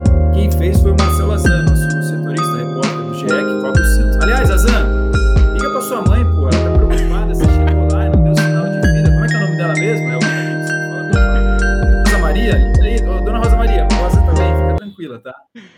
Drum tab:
HH |x-----x-----x-----x--x--x-----x-----x-----x-----|x-----x-x-x-x-----o-----x-----x-----x-----x-----|x-----x-----x-----x--x--x-----x-----x-----x-----|x-----x-----x-----x--x--x-----x-----x-----x-----|
SD |------------o-----------------------o-----------|------------o--------o--------------o-----------|------------o-----------------------o-----------|------------o-----------------------o-----------|
BD |o--------o--------o--o--------------------------|o--------o--------o--o--------o--------o--------|o--------o--------o--o--------------------------|o--------o--------o--o--------o--------o--------|